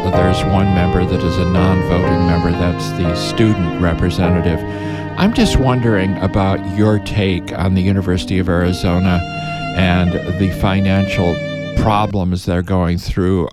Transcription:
Already playing: D2 D3 F3 B3 F4 G4 A4 D5 F5 G5
0.13 D#1 D#2 D#4 G4 C5 D#5
0.38 G3
0.61 D#3 G4
0.85 G3
1.09 C4 C5
1.34 G3
1.55 D#3 D4 A#4 D5
1.81 G3
2.03 G#2 C4 G#4 C5
2.29 D#3
2.54 G#3 F4
2.80 D#3
3.05 G#3 D#4 C5 D#5
3.33 D#3
3.63 C4
3.95 D#3
4.23 G1 G2 D#4 G#4 D#5 G#5
4.55 D#4
4.83 D#3
5.11 D#4
5.38 C4 G4 D#5 G5
5.67 D#4
5.94 C4
6.22 D#4
6.50 G2
6.77 D4
7.05 D3
7.31 D4
7.58 B3
7.83 D4
8.12 B3
8.38 D4
8.62 C2 F5
8.88 D#3
9.12 G2
9.36 D#3
9.61 C4
9.84 D#3
10.07 G2 D#5
10.31 D#3
10.52 G2 D5
10.76 D#3
10.98 G2
11.21 D#3
11.44 C4
11.65 D#3
11.87 G2 C5

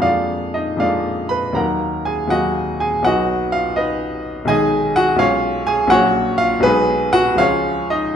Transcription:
0.00 F2 G#3 A#3 D4 F4 D5 F5
0.54 D#4 D#5
0.77 F2 G#3 A#3 D4 F4 F5
0.81 D5
1.29 B4 B5
1.53 D#2 F#3 A#3 D#4 A#4 F#5 A#5
2.05 G#4 G#5
2.27 D#2 F#3 A#3 D#4 F#4 D#5 F#5
2.80 G#4 G#5
3.02 B1 F#3 B3 D#4 F#5
3.06 F#4 D#5
3.52 F4 F5
3.76 D#4 B4 D#5
4.45 B1 D#3 G#3 D#4 G#4 D#5 G#5
4.96 F#4 F#5
5.16 B1 G#3 C#4 F4 C#5 F5
5.67 G#4 G#5
5.87 A#1 F#3 A#3 C#4 C#5 F#5
5.92 F#4
6.38 F4 F5
6.60 B1 F#3 G#3 B3 D#4 G#4 B4
7.13 F#4 F#5
7.35 C#2 F3 G#3 C#4 F5
7.40 F4 C#5
7.90 D#4 D#5

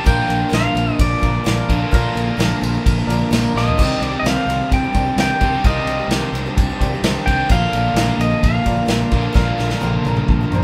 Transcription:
0.04 A#1 A#2 D3 F3 A#3 D4 F4 A#4 D5 G5, kick, ride
0.08 F4
0.28 A#1 F3 A#3 D4 F4, ride
0.39 A#3 D4 F4
0.49 A#1 A#2 F3 A#3 D4 F4, ride
0.53 F5, snare
0.75 A#1 F3 A#3 D4 F4, ride
0.87 A#3 D4 F4
0.99 A#1 D5, kick, ride
1.09 A#3 D4 F4
1.20 A#1 F3 A#3 D4 F4 A#4 D5, kick, ride
1.24 F4
1.32 A#3 D4 F4
1.44 A#1 A#2 F3 A#3 D4 F4, snare, ride
1.69 A#1 A#2 D3 A#3 D4 F4, kick, ride
1.78 A#3 D4 F4
1.91 A#1 A#2 D3 F3 A#3 D4 F4 A#4 F5, kick, ride
2.15 A#1 F3 A#3 D4 F4, ride
2.27 A#3 D4 F4
2.37 A#1 A#2 F3 A#3 D4 F4, snare, ride
2.61 A#1 F3 A#3 D4 F4, ride
2.74 A#3 D4 F4
2.86 A#1, kick, ride
2.98 A#3 D4 F4
3.07 A#1 F3 A#3 D4 F4 A#4 D5, ride
3.11 D4 F4
3.19 A#3 D4 F4
3.30 A#1 A#2 F3 A#3 D4 F4, snare, ride
3.54 A#1 D3 A#3 D4 F4 D#5, snare
3.59 A#2
3.66 A#3 D4 F4, floor tom
3.77 C2 C3 D#3 C4 D4 D#4 G4 C5 D6, kick, crash
3.81 D#3 G3 C4 G4
4.00 C2 D#3 C4 D4 G4 D5, ride
4.11 C4 D4 G4
4.20 C2 D#5
4.25 C3 D#3 C4 D4 G4, snare, ride
4.30 F5
4.46 C2 D#3 C4 D4 G4, ride
4.60 C4 D4 G4
4.71 C2 G5, kick, ride
4.84 C4 D4 G4
4.93 C2 D#3 C4 D4 G4 C5 D5, kick, ride
5.05 C4 D4 G4
5.16 C2 C3 D#3, snare, ride
5.20 C4 D4 G4 G5
5.40 C2 C3 D#3 G3 C4 G4, kick, ride
5.53 C4 D4 G4
5.64 C2 C3 D#3 G3 C4 D4 D#4 G4 C5 D#5 F5, kick, ride
5.85 C2 D#3 C4, ride
5.90 D4 G4
6.00 C4 D4 G4
6.08 C2 C3, snare, ride
6.12 D#3 C4 D4 G4
6.32 C2 D#3 C4, ride
6.36 D4 G4
6.46 C4 D4 G4
6.56 C2, kick, ride
6.70 C4 D4 G4
6.79 C2 D#3 C4 G4 C5 D5, kick, ride
6.83 D4 G4
6.94 C4 D4 G4
7.02 C2 C3 D#3 C4, snare, ride
7.06 D4 G4
7.26 C2 C3 D#3 G3 C4 G4 G5, kick, ride
7.49 A#1 A#2 D3 F3 A#3 D4 F4 A#4 D5 F5, kick, ride
7.53 A#3 D4 F4
7.73 A#1 F3 A#3, ride
7.77 D4 F4
7.85 A#3 D4 F4
7.94 A#1 A#2 F3 A#3 D4, snare, ride
7.99 F4
8.18 A#1 F3 A#3 D4 D#5, ride
8.23 F4
8.30 A#3 D4 F4
8.42 A#1 F5, kick, ride
8.52 A#3 D4 F4
8.64 A#1 F3 A#3 D4 F4 A#4 D5, kick, ride
8.76 A#3 D4 F4
8.86 A#1 A#2 F3 A#3 D4 F4, snare, ride
9.11 A#1 A#2 D3 A#3 D4 F4, kick, ride
9.22 A#3 D4 F4
9.33 A#1 A#2 D3 F3 A#3 D4 F4 A#4 F5, kick, snare
9.37 A#3 D4 F4
9.58 A#1 F3 A#3 D4 F4, snare
9.69 A#3 D4 F4, snare
9.81 A#1 A#2 F3 A#3 D4 F4, high tom
10.04 A#1 F3 A#3 D4 F4 A#5, high tom
10.16 A#3 D4 F4, mid tom
10.28 A#1 A5, kick, mid tom
10.41 A#3 D4 F4
10.50 A#1 F3 A#3 D4 F4 A#4 C5, mid tom
10.55 D4 F4

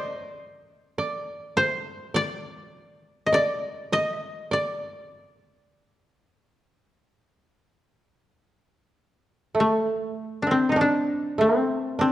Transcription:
Already playing: C5 D5
0.14 C#5
0.33 D5
0.98 D5
1.57 C5
2.14 D5
3.26 D#5
3.33 D5
3.92 D#5
4.51 D5
9.55 A3
9.60 A3
10.43 D4
10.47 C4
10.51 C4
10.69 D#4
10.76 D4
10.81 D4
11.38 C4
11.99 C4 D4

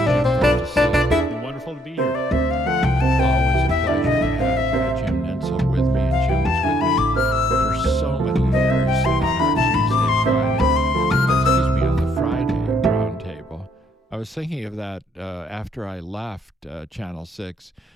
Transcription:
0.07 B1 C4 D4 C5 D5 E5
0.24 C4 C5
0.41 B1 D4 F4 A4 B4 D5
0.76 B1 D4 F4 A4 B4 D5
0.93 B1 D4 F4 A4 B4 D5
1.10 E2 D4 E4 G#4 E5
1.98 C3 C4 C5
2.15 D5
2.31 D2 C3 C4 C5 E5
2.51 F5
2.66 F3 F4 A4 F#5
2.83 C2 G5
3.01 C3 C4 C5 A5
3.19 C3 C4 C5 G5
3.53 E3 E4 G4
3.69 E2 E5
3.87 D3 D4 E4 D5
4.04 B1 D3 D4 E4 D#5
4.21 A1 E5
4.39 C3 C4 C5 F5
4.57 E5
4.73 C3 C4 C5
5.07 D2 C3 C4 C5
5.42 F3 F4 A4
5.59 C2
5.77 C3 C4 C5
5.94 C3 C4 C5
6.11 F5
6.29 E3 E4 G4 G5
6.45 E2 A5
6.63 D3 D4 E4 G#5
6.81 D3 D4 E4 B5
6.97 A1 D6
7.15 C3 C4 C5 F6
7.32 E6
7.50 C3 C4 C5
7.84 D2 C3 C4 C5
8.19 F3 F4 A4
8.35 C2
8.52 C3 C4 C5 D#5
8.70 C3 C4 C5 E5
8.87 G5
9.05 E3 E4 G4 C6
9.22 E2 A#5
9.39 D3 D4 E4 B5
9.56 B1 D3 D4 E4 A5
9.74 A1 B5
9.90 C3 C4 C5 D6
10.08 C6
10.25 C3 C4 C5 E5
10.43 G5
10.59 D2 C3 C4 C5 B5
10.76 C6
10.94 F3 F4 A4
11.11 C2 F6
11.28 C3 C4 C5 D#6
11.45 C3 C4 C5 E6
11.81 E3 E4 G4
11.98 E2
12.16 D3 D4 E4
12.31 B1 D3 D4 E4
12.49 A1
12.67 C3 C4 C5
12.84 A1 A3 E4 G4 A4 C5 E5

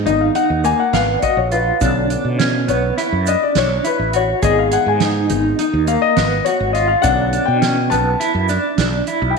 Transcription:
0.06 G#1 D#3 G#3 B3 D#4 D#5, closed hi-hat
0.21 F5
0.35 D#4 F#5, closed hi-hat
0.50 D#2
0.64 A#3 G#5, closed hi-hat, shaker
0.80 F#5
0.93 G#1 B3 F5, snare, closed hi-hat, shaker
1.19 F#4 D5, kick, closed hi-hat
1.23 D#5
1.37 A#1 C#5
1.51 F4 B4, closed hi-hat
1.81 B1 D3 B3 C#4 D4, kick, closed hi-hat, shaker
2.10 D4, closed hi-hat
2.25 B2
2.39 C#4, snare, closed hi-hat
2.68 B1 B3 C#5, closed hi-hat, shaker
2.98 E4, snare, closed hi-hat
3.12 F#2
3.26 D4 D#5, closed hi-hat, shaker
3.43 D5
3.55 B1 D4 C#5, snare, closed hi-hat
3.84 E4 B4, closed hi-hat
3.99 A1
4.13 F#4 C#5, closed hi-hat
4.42 G#1 D#3 G#3 B3 G#4 D#5, kick, closed hi-hat, shaker
4.59 F5
4.71 G#4 F#5, closed hi-hat
4.86 G#2 G#5
5.00 D#4, snare, closed hi-hat
5.30 G#1 D#3 G#3 B3 D#4, closed hi-hat
5.59 D#4, closed hi-hat
5.73 D#2
5.87 A#3 F5, closed hi-hat, shaker
6.02 D#5
6.17 G#1 B3, snare, closed hi-hat
6.45 F#4 C#5, closed hi-hat
6.60 G#1
6.73 F4 D#5, snare, closed hi-hat
6.88 F5
7.02 B1 D3 B3 C#4 D4 F#5, kick, closed hi-hat, shaker
7.33 D4, closed hi-hat
7.46 B2 G5
7.62 C#4, snare, closed hi-hat
7.90 B1 B3 A5, closed hi-hat, shaker
8.20 E4, snare, closed hi-hat
8.35 F#2
8.49 D4, snare, closed hi-hat, shaker
8.78 B1 D4, snare, closed hi-hat
9.07 E4, closed hi-hat, shaker
9.22 B1
9.30 G5

